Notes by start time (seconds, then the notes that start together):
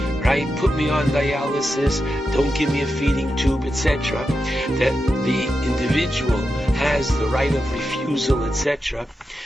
Already playing: A#1 C3 G3 A#3 C4 D#4 G4 A#4 C5
0.05 A#3 D#4 G4, closed hi-hat
0.21 C5
0.25 A#1 A#4, kick, closed hi-hat
0.46 A#3 D#4 G4, closed hi-hat
0.65 C2 C3 A#3 D#4 G4 C5 D#6, kick, closed hi-hat
0.87 closed hi-hat
1.06 C3 A#3 D#4 G4, snare, closed hi-hat
1.46 C3 A#3 G4 C6, closed hi-hat
1.50 D#4 G4
1.67 D#4 G4, closed hi-hat
1.71 A#3
1.84 G#1 G#3 C4 D#4 G4 D#6, kick, closed hi-hat
1.88 G#3 C4 G4 A#4
2.08 C4 G4 A#4
2.25 G#1 F6, closed hi-hat
2.48 C4 G4 A#4, closed hi-hat
2.65 D#2 G#3 C4 G4 G6, snare, closed hi-hat
2.70 A#4
2.88 closed hi-hat
3.06 C2 F6, kick, closed hi-hat
3.27 C4 G4 A#4, closed hi-hat
3.47 kick, closed hi-hat
3.67 C4 G4 A#4, closed hi-hat
3.87 A#1 G#3 C4 G4 A#4 D5 D#6, kick, closed hi-hat
4.09 closed hi-hat
4.27 G#1 G#3 C4 G4 A#4, snare, closed hi-hat
4.31 C5
4.50 closed hi-hat
4.66 C2 G#3 C4 D#4 G4 A#4, closed hi-hat
4.71 G4 A#4
4.87 C4 G4 A#4, closed hi-hat
5.06 C2 C3 G3 A#3 C4 D#4 G4 D#6, kick, closed hi-hat
5.10 A#3 A#4 C5
5.29 closed hi-hat
5.49 C2 F6, closed hi-hat
5.68 A#3 D#4 G4, closed hi-hat
5.87 G1 C3 A#3 D#4 G4 G6, snare, closed hi-hat
5.91 D#5
6.28 A#1 C5 F6, kick, closed hi-hat
6.48 A#3 D#4 G4, closed hi-hat
6.68 A#1, kick, closed hi-hat
6.72 A#4
6.90 D#4 G4
6.94 A#3
7.09 C2 C3 A#3 D#4 G4 D#6, kick, closed hi-hat
7.31 closed hi-hat
7.49 C3 A#3 D#4 C5, snare, closed hi-hat
7.53 G4
7.70 closed hi-hat
7.89 C3 A#3 D#4 G4 C6, closed hi-hat
8.10 A#3 D#4 G4, closed hi-hat
8.29 G#1 G#3 C4 D#4 G4 A#4 D#6, kick, closed hi-hat
8.33 G#3 C4 G4 A#4